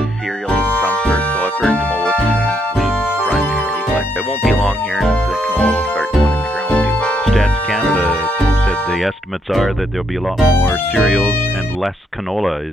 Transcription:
0.00 0.15 A1 medium
0.00 0.20 A5 medium
0.19 0.46 F#5 medium
0.47 0.72 G1 medium
0.47 0.57 D3 medium
0.47 0.58 G3 medium
0.47 0.58 A#3 medium
0.47 0.58 D4 medium
0.47 0.58 G4 medium
0.47 1.57 A#4 medium
0.47 1.58 D5 medium
0.47 1.58 G5 medium
0.47 1.01 C6 medium
1.04 1.29 D2 medium
1.04 1.14 D3 medium
1.04 1.14 G3 medium
1.04 1.14 A#3 medium
1.04 1.15 D4 medium
1.04 1.15 G4 medium
1.04 1.63 A#5 medium
1.54 1.62 A#5 medium
1.61 1.86 D2 medium
1.61 1.71 D3 medium
1.61 1.71 A3 medium
1.61 1.72 D4 medium
1.61 1.72 F4 medium
1.61 2.03 D5 medium
1.61 2.03 F5 medium
1.61 2.75 A5 medium
1.61 2.03 A5 medium
2.04 2.72 D5 medium
2.04 2.71 F5 medium
2.04 2.48 A5 medium
2.18 2.42 A1 medium
2.18 2.28 D3 medium
2.18 2.28 A3 medium
2.18 2.28 D4 medium
2.18 2.29 F4 medium
2.48 2.60 G5 medium
2.75 2.99 G1 medium
2.75 2.85 D3 medium
2.75 2.85 G3 medium
2.75 2.85 D4 medium
2.75 2.85 G4 medium
2.75 3.17 A4 medium
2.75 3.17 D5 medium
2.75 3.19 F5 medium
2.75 3.89 C6 medium
3.18 3.99 G4 medium
3.18 3.99 A4 soft
3.18 3.99 D5 medium
3.30 3.56 D2 medium
3.30 3.40 D3 medium
3.30 3.40 G3 medium
3.30 3.41 D4 medium
3.30 3.41 G4 medium
3.87 4.12 G1 medium
3.87 3.97 C3 medium
3.87 3.97 G3 medium
3.87 3.97 A#3 medium
3.87 3.97 D#4 medium
3.87 3.98 G4 medium
3.87 5.03 A#5 medium
4.42 4.69 G1 medium
4.42 4.53 C3 medium
4.42 4.53 G3 medium
4.42 4.53 A#3 medium
4.42 4.53 D#4 medium
4.42 4.54 G4 medium
4.42 4.71 C5 medium
4.74 5.00 D#5 medium
5.00 5.25 A1 medium
5.00 5.10 D#3 medium
5.00 5.10 A3 medium
5.00 5.11 C4 medium
5.00 6.10 A4 medium
5.00 6.10 C5 medium
5.00 5.29 F5 medium
5.00 6.15 C6 medium
5.32 5.60 D#5 medium
5.57 5.81 D#2 medium
5.57 5.67 D#3 medium
5.57 5.67 A3 medium
5.57 5.67 C4 medium
5.57 5.85 G5 medium
5.87 6.00 F5 medium
6.13 6.37 D2 medium
6.13 6.23 D3 medium
6.13 6.23 A3 medium
6.13 6.23 C4 medium
6.13 6.23 F#4 medium
6.13 7.23 A4 medium
6.13 7.23 C5 medium
6.13 6.41 F#5 medium
6.13 7.28 A5 medium
6.44 6.70 F#5 medium
6.69 6.94 A1 medium
6.69 6.79 D3 medium
6.69 6.80 A3 medium
6.69 6.80 C4 medium
6.69 6.80 F#4 medium
6.69 6.84 A5 medium
7.00 8.94 A#4 medium
7.00 8.94 D5 medium
7.00 8.95 G5 medium
7.26 7.50 G1 medium
7.26 7.36 D3 medium
7.26 7.36 G3 medium
7.26 7.36 A#3 medium
7.26 7.36 D4 medium
7.26 7.36 G4 medium
7.26 8.42 A#5 medium
7.82 8.07 D2 medium
7.82 7.92 D3 medium
7.82 7.92 G3 medium
7.82 7.92 A#3 medium
7.82 7.92 D4 medium
7.82 7.93 G4 medium
8.39 8.64 G1 medium
8.39 8.49 D3 medium
8.39 8.49 G3 medium
8.39 8.49 A#3 medium
8.39 8.49 D4 medium
8.39 8.50 G4 medium
8.39 8.69 G5 medium
8.67 8.97 A#5 medium
9.53 10.36 A#1 medium
9.53 9.63 F3 medium
9.53 9.64 A#3 medium
9.53 9.63 D4 medium
9.53 9.64 F4 medium
10.38 10.64 F1 medium
10.38 10.48 D#3 medium
10.38 10.48 A#3 medium
10.38 10.49 D#4 medium
10.38 10.48 F4 medium
10.38 10.49 A#4 medium
10.38 10.69 G5 medium
10.68 10.92 D#2 medium
10.68 10.98 F5 medium
10.95 11.75 A#1 medium
10.95 11.05 D#3 medium
10.95 11.06 A#3 medium
10.95 11.05 D#4 medium
10.95 11.06 F4 medium
10.95 11.06 A#4 medium
10.95 11.75 D#5 medium

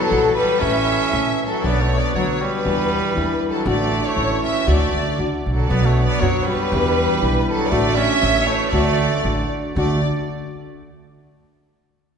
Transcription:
0.00 0.11 E2 medium
0.00 0.11 B2 medium
0.00 0.35 F#3 loud
0.00 0.36 A4 loud
0.10 0.28 A#1 loud
0.10 0.59 E3 medium
0.10 0.60 G3 medium
0.10 0.60 E4 medium
0.10 0.61 F#4 medium
0.34 0.61 G3 medium
0.34 0.58 B4 medium
0.60 0.95 A1 medium
0.60 1.12 A2 medium
0.60 1.10 E3 medium
0.60 1.11 A3 medium
0.60 1.39 C#4 loud
0.60 1.11 C#4 medium
0.60 1.12 A4 medium
0.60 1.39 E5 medium
1.11 1.31 A#1 medium
1.11 1.63 E3 soft
1.11 1.63 A3 medium
1.11 1.63 C#4 medium
1.11 1.64 A4 medium
1.46 1.66 F#3 medium
1.46 1.62 A4 medium
1.63 1.97 B1 medium
1.63 2.14 B2 medium
1.63 2.13 F#3 medium
1.63 2.13 B3 medium
1.63 1.82 B3 medium
1.63 2.15 D4 medium
1.63 2.14 F#4 medium
1.63 1.81 D5 medium
1.80 2.01 A3 medium
1.80 1.98 C#5 medium
1.97 2.15 B3 medium
1.97 2.15 D5 medium
2.14 2.32 D2 medium
2.14 2.64 F#3 medium
2.14 2.43 F#3 medium
2.14 2.65 B3 medium
2.14 2.64 D4 medium
2.14 2.65 F#4 medium
2.14 2.39 C#5 medium
2.41 3.41 G3 medium
2.41 3.41 B4 medium
2.64 3.15 E2 medium
2.64 2.98 E2 medium
2.64 3.15 B2 medium
2.64 3.14 E3 medium
2.64 3.14 G3 medium
2.64 3.15 D4 medium
2.64 3.15 E4 medium
3.15 3.33 E2 medium
3.15 3.65 E3 medium
3.15 3.65 G3 medium
3.15 3.65 D4 medium
3.15 3.66 E4 medium
3.49 3.69 F#3 medium
3.49 3.64 A4 medium
3.65 3.98 A1 loud
3.65 4.16 A2 medium
3.65 4.15 D3 medium
3.65 4.14 A3 medium
3.65 4.05 A3 loud
3.65 4.15 D4 medium
3.65 4.16 F#4 medium
3.65 4.05 D5 medium
4.05 4.42 A3 medium
4.05 4.43 C#5 medium
4.15 4.33 A1 medium
4.15 4.66 E3 medium
4.15 4.65 A3 medium
4.15 4.67 C#4 medium
4.15 4.67 E4 medium
4.43 4.69 C#4 medium
4.43 4.67 E5 medium
4.66 4.85 D2 loud
4.66 5.17 D3 medium
4.66 5.17 A3 medium
4.66 5.19 A3 medium
4.66 5.18 D4 medium
4.66 5.18 F#4 medium
4.66 5.20 D5 medium
4.94 5.16 D2 medium
5.18 5.43 C#2 medium
5.18 5.70 D3 medium
5.18 5.70 A3 medium
5.18 5.70 D4 medium
5.18 5.69 F#4 medium
5.46 5.68 B1 medium
5.52 5.70 F#3 medium
5.52 5.69 A4 medium
5.68 6.04 B1 loud
5.68 6.22 B2 medium
5.68 6.20 F#3 medium
5.68 5.87 B3 medium
5.68 6.21 B3 medium
5.68 6.22 D4 medium
5.68 6.22 F#4 medium
5.68 5.87 D5 medium
5.86 6.02 A3 medium
5.86 6.04 C#5 medium
6.03 6.22 B3 medium
6.03 6.20 D5 loud
6.20 6.39 F#2 loud
6.20 6.48 F#3 medium
6.20 6.48 B3 medium
6.20 6.47 D4 medium
6.20 6.47 F#4 medium
6.20 6.47 C#5 medium
6.45 7.47 G3 medium
6.45 6.73 D4 soft
6.45 6.72 F#4 medium
6.45 7.46 B4 loud
6.49 6.73 B3 soft
6.72 7.05 E2 loud
6.72 7.22 E2 medium
6.72 7.22 B2 medium
6.72 7.20 E3 medium
6.72 7.20 G3 medium
6.72 7.21 D4 medium
6.72 7.22 E4 medium
7.21 7.39 B1 medium
7.21 7.71 E3 medium
7.21 7.71 G3 medium
7.21 7.70 D4 medium
7.21 7.72 E4 medium
7.51 7.72 F#3 medium
7.51 7.69 A4 medium
7.68 8.22 A2 medium
7.68 8.20 D3 medium
7.68 7.98 A3 loud
7.68 8.20 A3 medium
7.68 8.22 D4 medium
7.68 7.96 D5 loud
7.72 8.05 A1 loud
7.72 8.22 F#4 medium
7.95 8.49 C#4 medium
7.95 8.47 E5 loud
8.21 8.40 A1 loud
8.21 8.72 E3 medium
8.21 8.72 A3 medium
8.21 8.73 C#4 medium
8.21 8.73 E4 medium
8.45 8.70 A3 medium
8.45 8.71 C#5 loud
8.69 9.06 D2 loud
8.69 9.24 D3 medium
8.69 9.47 A3 medium
8.69 9.24 A3 medium
8.69 9.45 D5 medium
8.73 9.24 D4 medium
8.73 9.25 F#4 medium
9.24 9.42 A1 loud
9.24 9.75 D3 medium
9.24 9.76 A3 medium
9.24 9.76 D4 medium
9.24 9.77 F#4 medium
9.75 10.01 D2 loud
9.75 9.97 D3 medium
9.75 9.98 A3 medium
9.75 10.01 A3 medium
9.75 9.98 D4 medium
9.75 9.98 F#4 medium
9.75 10.01 D5 medium

